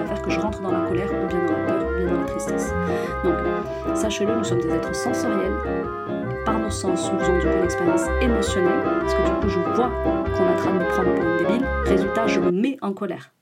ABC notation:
X:1
M:9/8
L:1/16
Q:3/8=101
K:none
V:1 name="Clarinet"
G2 _A/2 _B/2 A G2 A2 B4 c4 c2 | _B2 c2 _d2 B2 c2 B2 c6 | G2 _A2 G2 A2 _B4 c4 c2 | c2 _B2 _A2 z2 c6 z4 |
c2 _B2 c2 _d2 c2 B2 c4 _A2 | G2 F2 G2 _A2 G2 F2 G6 | c2 _B2 c2 _d2 c2 B2 c3- c/2 B/2 _A2 |]
V:2 name="Accordion"
E2 F/2 G/2 F E2 F2 G4 G4 _A2 | F2 _A2 A2 G2 A2 G2 A6 | E2 F2 E2 F2 G4 G4 _A2 | _A2 G2 F2 z2 G6 z4 |
G2 G2 G2 _B2 G2 G2 G4 F2 | E2 _D2 E2 F2 E2 D2 E6 | _A2 G2 A2 _B2 A2 G2 A3- A/2 G/2 F2 |]
V:3 name="Nylon-string guitar"
z2 [E,G,CE]2 z2 [E,G,CE]2 z2 [E,G,CE]2 z2 [E,G,CE]2 [E,G,CE]2 | z2 [F,_A,_DF]2 z2 [F,A,DF]2 z2 [F,A,CF]2 z2 [F,A,CF]2 [F,A,CF]2 | z2 [E,G,CE]2 z2 [E,G,CE]2 z2 [E,G,CE]2 z2 [E,G,CE]2 [E,G,CE]2 | z2 [F,_A,_DF]2 z2 [F,A,DF]2 z2 [E,G,CE]2 z2 [E,G,CE]2 [E,G,CE]2 |
z2 [E,G,CE]2 z2 [E,G,CE]2 z2 [E,G,CE]2 z2 [E,G,CE]2 [E,G,CE]2 | z2 [E,G,CE]2 z2 [E,G,CE]2 z2 [E,G,CE]2 z2 [E,G,CE]2 [E,G,CE]2 | z2 [F,_A,_DF]2 z2 [F,A,DF]2 z2 [F,A,DF]2 z2 [F,A,DF]2 [F,A,DF]2 |]
V:4 name="Upright bass" clef=bass
C,,4 G,,4 C,,4 G,,6 | _D,,4 _A,,,4 F,,4 C,,6 | C,,4 G,,4 C,,4 G,,6 | _D,,4 _A,,,4 C,,4 G,,6 |
C,,4 G,,4 C,,4 G,,6 | C,,4 G,,4 C,,4 G,,6 | _D,,4 _A,,,4 D,,4 A,,,6 |]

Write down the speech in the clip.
va faire que je rentre dans la colère ou bien dans la peur ou bien dans la tristesse. Donc sachez-le, nous sommes des êtres sensoriels. Par nos sens, nous faisons du coup une expérience émotionnelle, parce que du coup je vois qu'on est en train de me prendre pour une débile. Résultat, je me mets en colère.